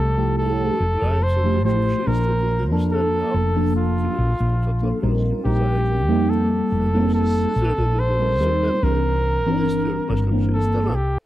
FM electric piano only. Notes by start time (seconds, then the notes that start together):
Already playing: F3 A3 E4 G4
0.17 F3 A3 E4 G4
1.43 F3 A3 E4 G4
1.64 F3 A3 E4 G4
2.07 F3 A#3 D4 A#4
2.71 F3 A#3 D4 A4
3.55 F3 A#3 D4 A4
4.82 F3 A#3 D4 A4
5.02 G3 C4 D#4 A#4
5.44 G3 C4 D#4 A#4
6.08 G3 A#3 C4 D#4
6.93 G3 A#3 C4 D#4
8.19 G3 C4 D#4 A#4
8.40 G3 C4 D#4 A#4
8.82 E3 C4 D4 A#4
9.46 E3 C4 D4 A#4
10.31 E3 A#3 C4 D4